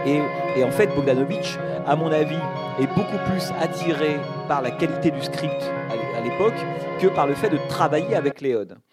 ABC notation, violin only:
X:1
M:3/4
L:1/16
Q:1/4=108
K:Dbmix
V:1 name="Violin"
z3 e' z2 d' z2 e' z2 | z3 e' z2 d' z2 e' z2 | z3 e' z2 d' z2 e' z2 | z3 e' z2 d' z2 e' z2 |
z3 e' z2 d' z2 e' z2 |]